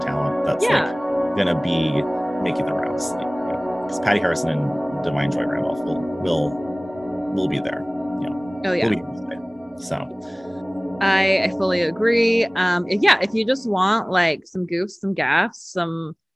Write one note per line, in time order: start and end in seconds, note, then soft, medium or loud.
0.00 8.81 B1 medium
0.00 8.81 F#2 medium
0.00 8.82 B3 medium
0.00 8.84 D4 medium
0.00 8.84 F#4 medium
0.00 8.84 C#5 medium
8.82 13.07 B1 medium
8.82 13.07 F#2 medium
8.82 13.08 B3 medium
9.00 13.25 D4 medium
9.16 13.41 F#4 medium
9.35 13.60 C#5 medium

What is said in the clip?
talent that's Yeah. like gonna be making the rounds. Like, you know, because Patti Harrison and Da'Vine Joy Randolph will will will be there. You know, oh yeah. will be here. So I, I fully agree. Um, if, yeah, if you just want like some goofs, some gaffs, some